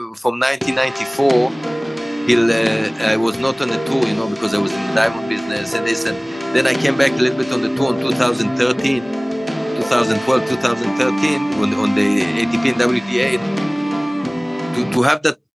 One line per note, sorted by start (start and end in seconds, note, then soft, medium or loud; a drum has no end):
0.61 3.31 A#3 medium
0.61 3.31 D4 medium
0.61 6.03 G4 medium
0.61 0.94 G4 medium
0.61 3.31 D5 medium
0.61 kick loud
0.61 ride medium
0.61 tabla na soft
0.95 ride medium
0.95 tabla na medium
1.13 ride soft
1.13 tabla na soft
1.13 tabla ge medium
1.29 snare loud
1.29 ride medium
1.29 tabla na soft
1.47 snare soft
1.47 tabla na soft
1.62 1.96 A#4 medium
1.62 snare soft
1.62 ride medium
1.62 tabla na medium
1.81 snare soft
1.81 tabla na soft
1.97 ride medium
1.97 tabla na soft
2.15 tabla na soft
2.31 kick medium
2.31 ride medium
2.31 tabla na medium
2.49 snare soft
2.49 tabla na soft
2.49 tabla ge medium
2.66 2.98 G4 medium
2.66 snare loud
2.66 ride medium
2.66 tabla na soft
2.85 snare soft
2.99 snare soft
2.99 ride medium
2.99 tabla na medium
3.17 tabla na soft
3.34 6.04 B3 medium
3.34 11.49 E4 medium
3.34 6.04 E5 medium
3.34 kick loud
3.34 ride medium
3.34 tabla na soft
3.68 4.01 A#4 medium
3.68 snare soft
3.68 ride medium
3.68 tabla na medium
3.86 snare soft
3.86 tabla na soft
3.86 tabla ge medium
4.02 snare loud
4.02 open hi-hat medium
4.02 tabla na soft
4.20 tabla na soft
4.36 ride medium
4.36 tabla na medium
4.53 snare soft
4.53 tabla na soft
4.70 5.03 G4 medium
4.70 ride medium
4.70 tabla na soft
4.88 snare soft
4.88 tabla na soft
5.04 kick medium
5.04 ride medium
5.04 tabla na medium
5.22 tabla na soft
5.38 ride medium
5.38 tabla na soft
5.56 kick medium
5.56 ride medium
5.72 6.05 A#4 medium
5.72 tabla na medium
5.90 ride medium
5.90 tabla na soft
6.06 11.48 C4 medium
6.06 8.77 G4 medium
6.06 8.77 D5 medium
6.06 kick loud
6.06 ride medium
6.06 tabla na soft
6.40 ride medium
6.40 tabla na medium
6.58 ride soft
6.58 tabla na soft
6.58 tabla ge medium
6.74 7.07 G4 medium
6.74 snare loud
6.74 ride medium
6.74 tabla na soft
6.93 snare soft
6.93 tabla na soft
7.09 snare soft
7.09 ride medium
7.09 tabla na medium
7.26 snare soft
7.26 tabla na soft
7.43 ride medium
7.43 tabla na soft
7.61 tabla na soft
7.75 8.75 C3 medium
7.75 8.75 C4 medium
7.75 8.09 A#4 medium
7.75 8.76 D5 medium
7.75 8.77 E5 medium
7.75 kick medium
7.75 ride medium
7.75 tabla na medium
7.94 snare soft
7.94 tabla na soft
7.94 tabla ge medium
8.11 snare loud
8.11 ride medium
8.11 tabla na medium
8.30 snare soft
8.45 tabla na medium
8.63 tabla na soft
8.77 11.49 A3 medium
8.77 9.12 G4 medium
8.77 11.50 A4 medium
8.77 11.51 C5 medium
8.77 11.51 D5 loud
8.77 11.50 E5 medium
8.77 kick loud
8.77 ride medium
8.77 tabla na soft
9.13 ride soft
9.13 tabla na medium
9.31 ride soft
9.31 tabla na soft
9.31 tabla ge medium
9.47 snare medium
9.47 ride medium
9.47 tabla na medium
9.66 snare soft
9.66 tabla na soft
9.81 10.14 A4 medium
9.81 ride medium
9.81 tabla na medium
10.00 snare soft
10.00 tabla na soft
10.15 ride medium
10.15 tabla na soft
10.15 swell medium
10.33 snare soft
10.33 tabla na soft
10.50 10.82 G4 medium
10.50 kick medium
10.50 ride medium
10.50 tabla na medium
10.67 tabla na soft
10.83 11.15 G3 medium
10.83 11.54 D4 medium
10.83 ride medium
10.83 tabla na medium
11.01 ride soft
11.18 ride medium
11.18 tabla na medium
11.36 ride soft
11.36 tabla na soft
11.52 13.23 G1 loud
11.52 12.23 C4 medium
11.52 kick loud
11.52 ride medium
11.52 tabla na soft
11.70 tabla na soft
11.86 ride medium
11.86 tabla na medium
12.03 ride soft
12.03 tabla na soft
12.03 tabla ge medium
12.20 12.91 A#3 medium
12.20 snare loud
12.20 ride medium
12.20 tabla na soft
12.38 snare soft
12.38 tabla na soft
12.54 snare soft
12.54 ride medium
12.54 tabla na medium
12.73 snare soft
12.73 tabla na soft
12.88 13.57 G3 medium
12.88 ride medium
12.88 tabla na soft
13.06 tabla na soft
13.22 14.22 F1 medium
13.22 14.21 G3 medium
13.22 14.21 G4 medium
13.22 14.22 A#4 medium
13.22 kick medium
13.22 ride medium
13.22 tabla na medium
13.26 14.23 D5 medium
13.40 snare soft
13.40 tabla na soft
13.40 tabla ge medium
13.57 14.27 D4 medium
13.57 snare loud
13.57 ride medium
13.57 tabla na soft
13.76 snare soft
13.91 snare soft
13.91 ride medium
13.91 tabla na medium
14.09 tabla na soft
14.23 14.97 E3 medium
14.23 14.97 B3 medium
14.23 14.80 B3 medium
14.23 14.97 G4 medium
14.23 kick loud
14.23 ride medium
14.23 tabla na medium
14.27 14.97 D5 loud
14.44 tabla na soft
14.59 snare soft
14.59 ride medium
14.59 tabla na medium
14.77 14.97 E1 medium
14.77 14.96 G3 medium
14.77 snare medium
14.77 tabla na soft
14.77 tabla ge medium
14.93 14.97 A3 medium
14.93 snare loud
14.93 open hi-hat medium
14.93 tabla na medium